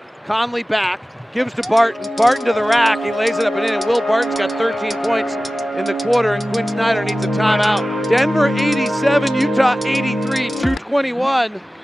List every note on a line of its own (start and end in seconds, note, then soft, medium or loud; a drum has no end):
1.63 6.00 C#4 medium
1.63 closed hi-hat medium
1.73 7.74 D#5 medium
1.73 closed hi-hat soft
1.83 7.74 G#4 medium
2.04 closed hi-hat soft
2.18 closed hi-hat medium
2.22 closed hi-hat medium
2.27 7.01 F5 medium
2.27 closed hi-hat soft
2.31 closed hi-hat medium
2.36 closed hi-hat soft
2.41 closed hi-hat soft
2.72 closed hi-hat medium
2.86 closed hi-hat soft
3.27 closed hi-hat medium
3.41 closed hi-hat soft
3.68 closed hi-hat soft
3.81 closed hi-hat medium
3.95 closed hi-hat medium
4.22 closed hi-hat soft
4.36 closed hi-hat medium
4.50 closed hi-hat soft
4.91 closed hi-hat medium
5.04 closed hi-hat soft
5.45 closed hi-hat medium
5.59 closed hi-hat medium
5.86 closed hi-hat soft
6.00 10.36 C3 medium
6.00 closed hi-hat medium
6.10 10.36 G#3 medium
6.10 closed hi-hat medium
6.41 closed hi-hat soft
6.47 10.77 D#4 medium
6.47 10.77 A#4 medium
6.54 closed hi-hat medium
6.68 closed hi-hat medium
7.05 10.77 C5 medium
7.05 closed hi-hat medium
7.22 closed hi-hat soft
7.63 closed hi-hat medium
7.77 closed hi-hat soft
8.04 closed hi-hat soft
8.18 closed hi-hat medium
8.59 closed hi-hat soft
8.72 closed hi-hat medium
8.86 closed hi-hat soft
9.27 closed hi-hat medium
9.41 closed hi-hat soft
9.81 closed hi-hat medium
9.95 closed hi-hat soft
10.22 closed hi-hat soft
10.27 closed hi-hat soft
10.31 closed hi-hat soft
10.36 10.77 C#4 medium
10.36 closed hi-hat medium
10.50 closed hi-hat soft
10.53 closed hi-hat soft
10.56 10.77 F5 medium
10.56 closed hi-hat soft
10.63 10.73 F4 medium
10.63 10.77 G#4 medium
10.63 kick loud
10.70 closed hi-hat soft
10.73 closed hi-hat soft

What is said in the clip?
Conley back gives to Barton. Barton to the rack. He lays it up and in. And Will Barton's got 13 points in the quarter, and Quin Snyder needs a timeout. Denver 87, Utah 83, 221